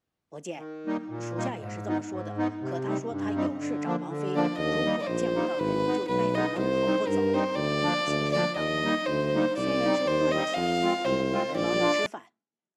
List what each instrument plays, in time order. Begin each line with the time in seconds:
0.58 accordion D#3
0.87 accordion G3 A#3 D#4
1.09 accordion A#2
1.37 accordion G3 A#3 D#4
1.60 accordion G#2
1.88 accordion G#3 B3 D#4
2.11 accordion G#2
2.38 accordion G#3 B3 D#4
2.62 accordion C3
2.87 accordion G3 C4 D#4
3.10 accordion G2
3.36 accordion G3 C4 D#4
3.59 accordion D3
3.86 accordion F3 A#3 D4
4.09 accordion D3
4.36 accordion F3 A#3 D4, fiddle D5
4.57 tuba D#2, fiddle D#5
4.85 accordion G3 A#3 D#4
5.02 fiddle D5
5.07 tuba A#1, fiddle C5
5.35 accordion G3 A#3 D#4
5.59 tuba G#1, fiddle B4
5.86 accordion G#3 B3 D#4
6.08 tuba B1, fiddle B4
6.35 accordion G#3 B3 D#4, fiddle D#5
6.57 tuba C2, fiddle C5
6.86 accordion G3 C4 D#4
7.07 tuba G2, fiddle A#4
7.34 accordion G3 C4 D#4, fiddle C5
7.56 tuba D2, fiddle D5
7.83 accordion F3 A#3 D4
8.06 tuba D2
8.32 accordion F3 A#3 D4, fiddle D5
8.56 tuba D#2, fiddle D#5
8.84 accordion G3 A#3 D#4
9.06 tuba D2, fiddle C5
9.35 accordion G3 A#3 D#4
9.57 tuba C2, fiddle D5
9.85 accordion G3 C4 D#4
10.07 tuba D#2, fiddle C5
10.31 accordion G3 C4 D#4, fiddle D#5
10.54 tuba F2, fiddle F5
10.83 accordion G#3 C4 F4
11.05 tuba C2, fiddle C5
11.32 accordion G#3 C4 F4
11.55 tuba A#1, fiddle D5
11.80 accordion A#3 D4 F4